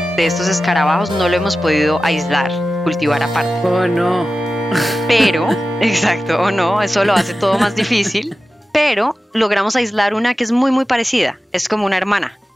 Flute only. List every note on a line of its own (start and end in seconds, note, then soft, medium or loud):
0.00 0.19 D#5 medium
0.19 0.30 D5 medium
0.28 0.38 C5 medium
0.36 0.65 D5 medium
0.64 0.89 F5 medium
0.87 1.11 D5 medium
1.10 1.56 D#5 medium
1.57 2.06 D5 medium
2.04 2.15 C5 medium
2.13 2.24 D5 medium
2.23 3.04 C5 medium
3.05 7.89 A#4 medium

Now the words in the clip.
de estos escarabajos no lo hemos podido aislar, cultivar aparte. Oh, no. Pero, exacto, o no, eso lo hace todo más difícil, pero logramos aislar una que es muy, muy parecida, es como una hermana.